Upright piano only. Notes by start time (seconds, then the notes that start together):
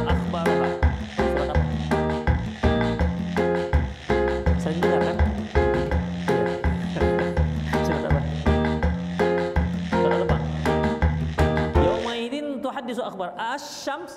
0.45 C4 F4 G#4
1.17 C4 F4 G4
1.91 A#3 D#4 G4
2.63 A#3 D#4 G4
3.37 C4 F4 G#4
4.09 C4 F4 G#4
4.82 C4 F4 G#4
5.54 C4 F4 G#4
6.27 C4 F4 G#4
7.00 C4 F4 G#4
7.73 A#3 D#4 G4
8.46 A#3 D#4 G4
9.19 C4 F4 G#4
9.92 C4 F4 A#4
10.66 A#3 D#4 G4
11.38 A#3 D#4 G4
11.75 C4 F4 A4